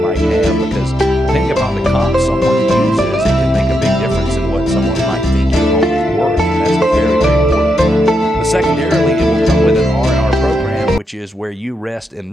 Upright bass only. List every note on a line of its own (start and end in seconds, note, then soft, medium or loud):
0.15 0.38 D2 medium
0.43 0.66 D2 medium
0.71 1.41 C2 medium
1.56 1.79 G1 medium
1.84 2.31 E1 medium
2.41 2.64 A#1 medium
2.69 2.93 A1 loud
2.98 3.21 G1 medium
3.25 3.72 C2 loud
3.82 4.05 G1 medium
4.11 4.57 E1 medium
4.66 4.90 C2 medium
4.96 5.19 A#1 medium
5.24 5.47 C2 medium
5.52 5.98 D2 loud
6.09 6.32 A1 medium
6.36 6.83 E2 medium
6.92 7.16 D2 loud
7.21 7.44 C2 loud
7.49 7.73 D2 medium
7.78 8.24 D2 loud
8.34 8.58 A1 medium
8.62 9.09 E2 medium
9.19 9.43 D2 medium
9.47 9.71 D2 loud
9.75 10.45 C2 loud
10.60 10.83 G1 medium
10.89 10.98 E1 medium